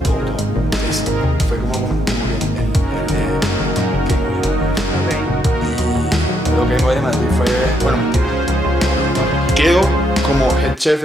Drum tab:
HH |xxxxxxxx|xxxxxxxx|xxxxxxxx|xxxxxxxx|
SD |--o---o-|--oo--o-|--o---o-|--oo--o-|
BD |o---o---|o---o---|o---o---|o---o---|